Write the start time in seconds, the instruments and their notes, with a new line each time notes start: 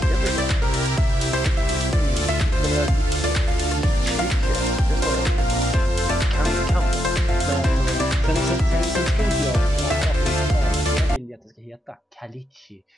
Already playing: analog synth pad C4
0.02 analog synth bass C2, analog synth pad C3 E4 G4, supersaw synth E4 G4 C5, grand piano C5, kick, closed hi-hat
0.14 closed hi-hat
0.26 clap, open hi-hat, ride
0.38 analog synth bass C2, supersaw synth E4 G4 D5, grand piano D5, closed hi-hat
0.50 kick, clap, closed hi-hat
0.62 analog synth bass C2, supersaw synth E4 G4 A#4, grand piano A#4, closed hi-hat
0.74 open hi-hat, ride
0.86 closed hi-hat
0.97 analog synth bass C2, supersaw synth E4 G4 E5, grand piano E5, kick, closed hi-hat
1.09 closed hi-hat
1.21 open hi-hat, ride
1.33 analog synth bass C2, supersaw synth E4 G4 C5, grand piano C5, cross-stick, closed hi-hat
1.45 kick, clap, closed hi-hat
1.57 analog synth bass C2, supersaw synth E4 G4 E5, grand piano E5, closed hi-hat
1.69 open hi-hat, ride
1.81 open hi-hat
1.93 analog synth bass D2, analog synth pad D3 D4 F4 A4, supersaw synth F4 A4 D5, grand piano D5, kick, closed hi-hat
2.05 closed hi-hat
2.17 open hi-hat, ride
2.28 analog synth bass D2, supersaw synth F4 A4 E5, grand piano E5, cross-stick, closed hi-hat
2.40 kick, clap, closed hi-hat
2.52 analog synth bass D2, supersaw synth F4 A4 C5, grand piano C5, closed hi-hat
2.64 open hi-hat, ride
2.76 closed hi-hat
2.88 analog synth bass D2, grand piano F5, kick, closed hi-hat
3.00 closed hi-hat
3.12 open hi-hat, ride
3.24 analog synth bass D2, supersaw synth F4 A4 D5, grand piano D5, open hi-hat
3.36 kick, clap
3.47 analog synth bass D2, supersaw synth F4 A4 F5, grand piano F5, closed hi-hat
3.59 open hi-hat, ride
3.71 cross-stick, closed hi-hat
3.83 analog synth bass A#1, analog synth pad A#3 C4, supersaw synth C4 D4 F4 A#4 D5, grand piano D5, kick, closed hi-hat
3.95 closed hi-hat
4.07 clap, open hi-hat, ride
4.19 analog synth bass A#1, supersaw synth C4 D4 F4 A#4 F5, grand piano F5, cross-stick, closed hi-hat
4.31 kick, clap, closed hi-hat
4.43 analog synth bass A#1, supersaw synth C4 D4 F4 A#4 C5, grand piano C5, closed hi-hat
4.55 open hi-hat, ride
4.67 closed hi-hat
4.78 analog synth bass A#1, supersaw synth C4 D4 F4 A#4 G5, grand piano G5, kick, closed hi-hat, swell
4.90 closed hi-hat
5.02 analog synth bass A#1, supersaw synth C4 D4 F4 A#4 C5, grand piano C5, open hi-hat, ride
5.14 cross-stick, closed hi-hat
5.26 kick, clap, closed hi-hat
5.38 analog synth bass A#1, supersaw synth C4 D4 F4 A#4 F5, grand piano F5, cross-stick, closed hi-hat
5.50 open hi-hat, ride
5.62 open hi-hat
5.73 analog synth bass F1, steel-string acoustic guitar F3 A3 C4 F4, analog synth pad A3 F4, supersaw synth F4 A4 C5, grand piano C5, kick, closed hi-hat
5.86 closed hi-hat
5.98 open hi-hat, ride
6.09 analog synth bass F1, steel-string acoustic guitar F3 A3 C4 F4, supersaw synth F4 A4 D5, grand piano D5, cross-stick, closed hi-hat
6.21 kick, clap, closed hi-hat
6.33 analog synth bass F1, supersaw synth F4 A4 C5, grand piano C5, closed hi-hat
6.45 steel-string acoustic guitar F3 A3 C4 F4, open hi-hat, ride
6.57 closed hi-hat
6.69 analog synth bass F1, supersaw synth F4 A4 F5, grand piano F5, kick, closed hi-hat
6.80 steel-string acoustic guitar F3 A3 C4 F4, closed hi-hat
6.93 open hi-hat, ride
7.05 analog synth bass F1, supersaw synth F4 A4 C5, grand piano C5, open hi-hat
7.16 kick, clap, closed hi-hat
7.28 analog synth bass F2, steel-string acoustic guitar F3 A3 C4 F4, supersaw synth F4 A4 F5, grand piano F5, closed hi-hat
7.40 open hi-hat, ride
7.52 cross-stick, closed hi-hat
7.64 analog synth bass C2, analog synth pad C3 E4 G4, steel-string acoustic guitar E3 G3 C4 E4, supersaw synth E4 G4 C5, grand piano C5, kick, closed hi-hat
7.76 closed hi-hat
7.88 clap, open hi-hat, ride
7.99 analog synth bass C2, steel-string acoustic guitar E3 G3 C4 E4, supersaw synth E4 G4 D5, grand piano D5, closed hi-hat
8.12 kick, clap, closed hi-hat
8.24 analog synth bass C2, supersaw synth E4 G4 A#4, grand piano A#4, closed hi-hat
8.35 steel-string acoustic guitar E3 G3 C4 E4, open hi-hat, ride
8.48 closed hi-hat
8.59 analog synth bass C2, supersaw synth E4 E5, grand piano E5, kick, closed hi-hat
8.71 steel-string acoustic guitar E3 G3 C4 E4, closed hi-hat
8.83 open hi-hat, ride
8.95 analog synth bass C2, supersaw synth E4 G4 C5, grand piano C5, cross-stick, closed hi-hat
9.07 kick, clap, closed hi-hat
9.18 analog synth bass C2, steel-string acoustic guitar E3 G3 C4 E4, supersaw synth E4 G4 E5, grand piano E5, closed hi-hat
9.31 open hi-hat, ride
9.43 open hi-hat
9.54 analog synth bass D2, analog synth pad D3 D4 F4 A4, steel-string acoustic guitar F3 A3 D4 F4, supersaw synth F4 A4 D5, grand piano D5, kick, closed hi-hat
9.67 closed hi-hat
9.79 open hi-hat, ride
9.90 analog synth bass D2, steel-string acoustic guitar F3 A3 D4 F4, supersaw synth F4 A4 E5, grand piano E5, cross-stick, closed hi-hat
10.02 kick, clap, closed hi-hat
10.14 analog synth bass D2, supersaw synth F4 A4 C5, grand piano C5, closed hi-hat
10.25 steel-string acoustic guitar F3 A3 D4 F4, open hi-hat, ride
10.38 closed hi-hat
10.50 analog synth bass D2, supersaw synth F4 A4 F5, grand piano F5, kick, closed hi-hat
10.61 steel-string acoustic guitar F3 A3 D4 F4, closed hi-hat
10.74 open hi-hat, ride
10.86 analog synth bass D2, supersaw synth F4 A4 D5, grand piano D5, open hi-hat
10.97 kick, clap, closed hi-hat
11.09 analog synth bass D2, steel-string acoustic guitar F3 A3 D4 F4, supersaw synth F4 A4 F5, grand piano F5, closed hi-hat